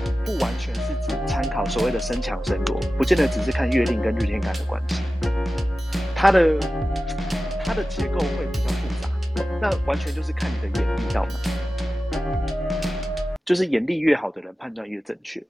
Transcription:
Already playing: sub bass A#1, upright piano F3 C#4 A#4
0.06 kick, closed hi-hat
0.26 triangle
0.40 snare, closed hi-hat, tambourine
0.75 soft synth lead D#5, snare, closed hi-hat
1.08 sub bass D#1, upright piano D#3 C#4 G4, soft synth lead F5, closed hi-hat
1.30 kick
1.43 closed hi-hat
1.66 snare
1.78 soft synth lead D#5, snare, closed hi-hat, tambourine
1.99 closed hi-hat
2.13 sub bass D#1, soft synth lead C5, closed hi-hat
2.47 sub bass G#1, upright piano F#3 C#4 G#4, soft synth lead C#5, kick, closed hi-hat
2.82 kick, closed hi-hat
3.03 sub bass A#1, triangle
3.17 soft synth lead D#5, snare, closed hi-hat, tambourine
3.39 snare
3.51 sub bass C#2, closed hi-hat
3.72 closed hi-hat
3.84 upright piano F3 C#4, closed hi-hat
3.88 upright piano C5
4.20 kick, closed hi-hat
4.43 snare
4.54 closed hi-hat, tambourine
4.89 snare, closed hi-hat
5.22 sub bass A#1, upright piano F3 C#4, kick, closed hi-hat
5.26 upright piano A#4
5.46 snare
5.58 kick, closed hi-hat
5.79 triangle
5.93 soft synth lead C#5, snare, closed hi-hat, tambourine
6.27 snare, closed hi-hat
6.59 sub bass D#1, upright piano D#3 C#4 G4, soft synth lead F5, closed hi-hat
6.82 kick
6.96 closed hi-hat
7.18 snare
7.30 soft synth lead D#5, snare, closed hi-hat, tambourine
7.51 closed hi-hat
7.65 sub bass D#1, soft synth lead C#5, snare, closed hi-hat
7.97 sub bass G#1, upright piano F#3 C#4, kick, closed hi-hat
8.02 upright piano G#4
8.20 snare, closed hi-hat
8.54 sub bass A#1, kick, closed hi-hat, triangle
8.68 snare, closed hi-hat, tambourine
8.90 snare
9.03 sub bass C#2, closed hi-hat
9.23 closed hi-hat
9.36 upright piano F3 C#4, closed hi-hat
9.40 upright piano C5
9.72 kick, closed hi-hat
9.94 snare
10.07 tambourine
10.40 snare, closed hi-hat
10.74 sub bass A#1, upright piano F3 C#4, kick, closed hi-hat
10.78 upright piano A#4
10.98 snare
11.10 kick, closed hi-hat
11.30 triangle
11.44 soft synth lead C#5, snare, closed hi-hat, tambourine
11.78 snare, closed hi-hat
12.12 sub bass D#1, upright piano D#3 C#4, soft synth lead F5, closed hi-hat
12.16 upright piano G4
12.34 kick
12.48 soft synth lead D#5, closed hi-hat
12.70 snare
12.82 snare, closed hi-hat, tambourine
13.03 closed hi-hat
13.17 sub bass D#1, soft synth lead D#5, closed hi-hat

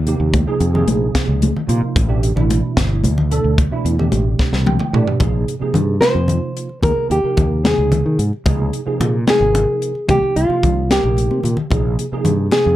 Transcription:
Already playing: fretless electric bass D#2
0.06 tine electric piano C3 F3 A#3 D#4 G4, closed hi-hat
0.20 fretless electric bass D#2
0.34 kick, closed hi-hat, high conga
0.46 tine electric piano C3 F3 A#3 D#4 G#4
0.60 fretless electric bass F2, closed hi-hat
0.73 tine electric piano C3 F3 A#3 D#4 G#4, low conga
0.87 fretless electric bass A#1, closed hi-hat, high conga
1.15 kick, snare, closed hi-hat
1.28 fretless electric bass C#2
1.42 closed hi-hat, high conga
1.57 low conga
1.67 fretless electric bass A#2, tine electric piano C3 F3 A#3 D#4 F4, closed hi-hat
1.82 muted fretless electric bass stroke
1.96 fretless electric bass A1, kick, closed hi-hat, high conga
2.07 tine electric piano B2 E3 A3 D4 G4
2.23 closed hi-hat
2.35 fretless electric bass A1, tine electric piano B2 E3 A3 D4 E4, low conga
2.50 closed hi-hat, high conga
2.77 fretless electric bass G1, kick, snare, closed hi-hat
3.04 fretless electric bass D2, closed hi-hat, high conga
3.18 low conga
3.30 tine electric piano B2 E3 A3 D4 A4, closed hi-hat
3.44 fretless electric bass D2
3.58 kick, closed hi-hat, high conga
3.71 tine electric piano B2 E3 A3 D4 E4
3.85 fretless electric bass E2, closed hi-hat, low conga
3.98 tine electric piano B2 E3 A3 D4 G4, low conga
4.12 fretless electric bass A1, closed hi-hat, high conga
4.39 muted fretless electric bass stroke, kick, snare, low conga
4.53 fretless electric bass C2, snare
4.66 tine electric piano G5, high tom, high conga, low conga
4.79 mid tom, low conga
4.93 fretless electric bass A2, tine electric piano B2 E3 A3 D4 G4 D5, mid tom
5.07 muted fretless electric bass stroke, floor tom
5.20 fretless electric bass A#1, tine electric piano C3 F3 A#3 D#4 G#4, kick, closed hi-hat, high conga, low conga
5.48 closed hi-hat
5.60 tine electric piano C3 F3 A#3 D#4 G#4, muted fretless electric bass stroke
5.74 fretless electric bass G2, closed hi-hat, low conga
6.01 tine electric piano C3 F3 A#3 D#4 F4, nylon-string guitar C5, snare, closed hi-hat, high conga
6.15 fretless electric bass F2
6.28 closed hi-hat, low conga
6.57 closed hi-hat
6.69 low conga
6.83 fretless electric bass D#2, tine electric piano C3 F3 A#3 D#4 G#4, nylon-string guitar A#4, kick, closed hi-hat, high conga, low conga
6.97 muted fretless electric bass stroke
7.10 fretless electric bass D#2, nylon-string guitar G4, closed hi-hat
7.23 tine electric piano C3 F3 A#3 D#4 A#4, muted fretless electric bass stroke
7.37 fretless electric bass D#2, kick, closed hi-hat, low conga
7.63 tine electric piano C3 F3 A#3 D#4 G#4, nylon-string guitar G#4, snare, closed hi-hat, high conga
7.78 fretless electric bass C#2
7.92 closed hi-hat, low conga
8.06 fretless electric bass D#3
8.19 fretless electric bass G#2, closed hi-hat
8.33 low conga
8.45 fretless electric bass C#2, tine electric piano C3 F3 A#3 D#4 G#4, kick, closed hi-hat, high conga, low conga
8.73 closed hi-hat
8.85 tine electric piano C3 F3 A#3 D#4 G#4, muted fretless electric bass stroke
9.00 fretless electric bass A#2, closed hi-hat, low conga
9.26 tine electric piano C3 F3 A#3 D#4 A#4, snare, closed hi-hat, high conga
9.30 nylon-string guitar G#4
9.41 fretless electric bass G#1
9.55 closed hi-hat, low conga
9.82 closed hi-hat
9.95 low conga
10.07 fretless electric bass C2, tine electric piano C3 F3 A#3 D#4 G4, nylon-string guitar G4, kick, closed hi-hat, high conga, low conga
10.23 muted fretless electric bass stroke
10.36 fretless electric bass C2, nylon-string guitar F4, closed hi-hat, low conga
10.48 tine electric piano C3 F3 A#3 D#4 F4, muted fretless electric bass stroke, low conga
10.63 fretless electric bass C2, kick, closed hi-hat, low conga
10.89 tine electric piano C3 F3 A#3 D#4 A#4, nylon-string guitar G4, snare, closed hi-hat, high conga, low conga
11.04 fretless electric bass A#1, high conga
11.17 closed hi-hat, high conga
11.31 fretless electric bass C3, high conga
11.43 fretless electric bass A#2, closed hi-hat, low conga
11.57 low conga
11.71 fretless electric bass A#1, tine electric piano C3 F3 A#3 D#4 G#4, kick, closed hi-hat, high conga, low conga
11.99 closed hi-hat
12.12 tine electric piano C3 F3 A#3 D#4 G#4, muted fretless electric bass stroke
12.25 fretless electric bass G2, closed hi-hat, low conga
12.51 tine electric piano C3 F3 A#3 D#4 G#4, nylon-string guitar G#4, snare, closed hi-hat, high conga
12.66 fretless electric bass F2

